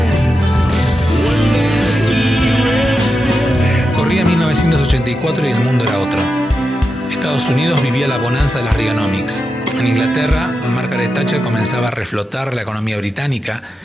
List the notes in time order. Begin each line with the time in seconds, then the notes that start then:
Already playing: B2 G3 A3 B3 D4
0.11 G3 D4
0.43 A4
0.75 B3
1.07 A2 C3 E3 D4 E4
1.38 C4
1.71 A3
2.02 C4
2.33 E4
2.66 A3
2.98 B2 D#3 F#3 B3 F#4 B4, snare
3.30 D#4, snare
3.46 high tom
3.61 B3, high tom
3.93 A3 D#4, mid tom
4.09 mid tom
4.25 E4, mid tom
4.41 F#4
4.56 B3, floor tom
4.74 floor tom
4.90 C3 G3 E4, kick, closed hi-hat
5.22 G3 B3, closed hi-hat
5.54 G3 B3, closed hi-hat
5.86 D4, cross-stick, closed hi-hat
6.18 E4, cross-stick, closed hi-hat
6.50 G3 C4, kick, closed hi-hat
6.82 G2 D3 B3, kick, closed hi-hat
7.14 B3, closed hi-hat
7.45 G3, closed hi-hat
7.76 B3, cross-stick, closed hi-hat
8.08 E4, cross-stick, closed hi-hat
8.40 G3, kick, closed hi-hat
8.72 A2 C3 A3 D4, kick, closed hi-hat
9.03 B3, closed hi-hat
9.35 C4, closed hi-hat
9.66 C4, cross-stick, closed hi-hat
9.98 E4, closed hi-hat
10.31 B3, kick, closed hi-hat
10.62 B2 F#3 D#4
10.94 D#4
11.26 A3
11.59 D#4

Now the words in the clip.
Corría 1984 y el mundo era otro. Estados Unidos vivía la bonanza de las Reaganomics. En Inglaterra, Margaret Thatcher comenzaba a reflotar la economía británica